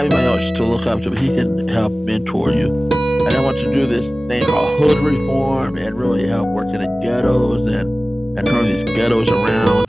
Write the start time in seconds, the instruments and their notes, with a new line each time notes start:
Already playing: tine electric piano D4 C#5, steel-string acoustic guitar C#5
0.08 tine electric piano E2 F#3 E4 B4, steel-string acoustic guitar E5
1.27 tine electric piano F#3 E4 B4
2.46 tine electric piano D2 D3 A3 D4 B4
2.91 steel-string acoustic guitar B4
3.19 steel-string acoustic guitar B4
3.30 steel-string acoustic guitar C#5
3.65 tine electric piano A3 D4 B4
4.41 steel-string acoustic guitar C#5
4.48 steel-string acoustic guitar B4
4.86 tine electric piano A1 A2 G3 C#4 A4, steel-string acoustic guitar C#5
6.04 tine electric piano G3 C#4 B4
6.44 tine electric piano F#5
6.84 tine electric piano E5
7.23 tine electric piano B1 B2 A3 D4 B4
8.42 tine electric piano A3 D4 B4, steel-string acoustic guitar D5
8.87 steel-string acoustic guitar C#5
9.27 steel-string acoustic guitar B4
9.47 steel-string acoustic guitar A4
9.62 tine electric piano G1 G2 G3 E4 B4
9.66 steel-string acoustic guitar B4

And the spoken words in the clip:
anybody else to look up to, but he can help mentor you. And I want to do this thing called hood reform and really help work in the ghettos and and turn these ghettos around